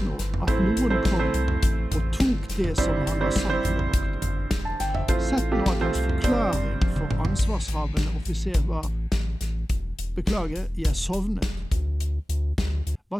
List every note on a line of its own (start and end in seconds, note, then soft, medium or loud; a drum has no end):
0.00 0.14 G1 medium
0.00 0.48 A2 medium
0.00 0.47 A3 medium
0.00 0.47 C4 medium
0.00 0.47 E4 medium
0.00 2.79 B4 medium
0.00 0.48 C5 medium
0.19 0.43 G1 loud
0.19 snare soft
0.19 closed hi-hat medium
0.34 floor tom medium
0.47 0.71 A1 loud
0.47 1.30 A2 medium
0.47 0.80 A3 medium
0.47 0.80 C4 medium
0.47 0.80 E4 medium
0.47 0.80 C5 medium
0.47 kick loud
0.47 closed hi-hat medium
0.77 1.00 A1 medium
0.77 closed hi-hat medium
0.90 1.12 A3 medium
0.90 1.12 C4 medium
0.90 1.12 E4 medium
0.90 1.12 C5 medium
1.05 1.29 A1 loud
1.05 kick medium
1.05 snare loud
1.05 closed hi-hat medium
1.19 2.06 A3 medium
1.19 2.05 C4 medium
1.19 2.06 E4 medium
1.19 2.06 C5 medium
1.34 1.58 C2 medium
1.34 closed hi-hat medium
1.48 floor tom medium
1.63 1.86 A1 medium
1.63 kick loud
1.63 closed hi-hat medium
1.91 2.15 A1 loud
1.91 closed hi-hat medium
1.91 floor tom medium
2.20 2.44 G1 medium
2.20 kick loud
2.20 snare medium
2.20 closed hi-hat medium
2.49 2.73 F1 medium
2.49 snare soft
2.49 closed hi-hat medium
2.64 floor tom medium
2.78 3.02 G1 loud
2.78 3.60 G2 medium
2.78 3.10 G3 medium
2.78 3.10 C4 medium
2.78 3.10 E4 medium
2.78 3.10 C5 medium
2.78 kick medium
2.78 closed hi-hat medium
3.07 3.31 G1 medium
3.07 closed hi-hat medium
3.21 3.43 G3 medium
3.21 3.43 C4 medium
3.21 3.43 E4 medium
3.21 3.43 C5 medium
3.36 3.59 G1 medium
3.36 kick medium
3.36 snare medium
3.36 closed hi-hat medium
3.50 4.36 G3 medium
3.50 4.36 C4 medium
3.50 4.36 E4 medium
3.50 4.36 C5 loud
3.65 3.88 A1 medium
3.65 closed hi-hat medium
3.65 floor tom medium
3.79 floor tom medium
3.94 4.17 G1 loud
3.94 kick loud
3.94 closed hi-hat medium
4.22 4.46 G1 medium
4.22 closed hi-hat medium
4.22 floor tom medium
4.51 4.75 E1 medium
4.51 kick medium
4.51 snare medium
4.51 closed hi-hat medium
4.65 4.79 A5 medium
4.80 5.04 G1 medium
4.80 4.94 G5 medium
4.80 snare soft
4.80 closed hi-hat medium
4.95 5.22 E5 medium
4.95 floor tom medium
5.08 5.32 A1 medium
5.08 5.91 A2 medium
5.08 5.41 A3 medium
5.08 5.41 C4 medium
5.08 5.41 F4 medium
5.08 5.41 C5 medium
5.08 kick medium
5.08 closed hi-hat medium
5.38 5.61 A1 medium
5.38 closed hi-hat medium
5.52 5.73 A3 medium
5.52 5.73 C4 medium
5.52 5.73 F4 medium
5.52 5.73 G4 medium
5.66 5.90 A1 medium
5.66 kick medium
5.66 snare loud
5.66 closed hi-hat medium
5.81 6.24 A3 medium
5.81 6.23 C4 medium
5.81 6.24 F4 medium
5.81 6.23 C5 medium
5.95 6.19 C2 medium
5.95 closed hi-hat medium
6.09 floor tom medium
6.24 6.48 G1 medium
6.24 7.06 G2 medium
6.24 7.16 G3 medium
6.24 7.16 C4 medium
6.24 7.16 D4 medium
6.24 7.16 C5 medium
6.24 kick loud
6.24 closed hi-hat medium
6.53 6.76 G1 medium
6.53 closed hi-hat medium
6.53 floor tom medium
6.81 7.05 F1 medium
6.81 kick loud
6.81 high tom soft
6.96 mid tom medium
7.11 7.34 G1 medium
7.11 mid tom medium
7.25 floor tom medium
7.39 7.63 A1 medium
7.39 kick medium
7.39 crash medium
7.68 7.92 A1 medium
7.68 closed hi-hat medium
7.97 8.20 A1 medium
7.97 kick medium
7.97 snare medium
7.97 closed hi-hat medium
8.25 8.49 A1 medium
8.25 closed hi-hat medium
8.54 8.78 A1 medium
8.54 kick medium
8.54 closed hi-hat medium
8.83 9.07 A1 medium
8.83 closed hi-hat medium
9.12 9.36 A1 medium
9.12 kick medium
9.12 snare medium
9.12 closed hi-hat medium
9.41 9.65 A1 medium
9.41 snare soft
9.41 closed hi-hat medium
9.69 9.93 E1 medium
9.69 kick medium
9.69 closed hi-hat medium
9.99 10.22 E1 medium
9.99 closed hi-hat medium
10.27 10.51 E1 medium
10.27 kick medium
10.27 snare medium
10.27 closed hi-hat medium
10.56 10.80 E1 medium
10.56 closed hi-hat medium
10.85 11.09 E1 medium
10.85 kick medium
10.85 closed hi-hat medium
11.13 11.37 E1 medium
11.13 closed hi-hat medium
11.42 11.66 E1 medium
11.42 kick medium
11.42 snare medium
11.42 closed hi-hat medium
11.71 12.19 D2 medium
11.71 kick medium
11.71 closed hi-hat medium
12.00 closed hi-hat medium
12.29 12.53 D2 medium
12.29 closed hi-hat medium
12.58 12.82 D2 loud
12.58 kick medium
12.58 snare medium
12.58 closed hi-hat medium
12.87 12.96 D2 medium
12.87 closed hi-hat medium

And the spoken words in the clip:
nå at noen kom og tok det som han var satt til å vokte. Sett nå at hans forklaring for ansvarshavende offiser var Beklager, jeg sovnet. Hva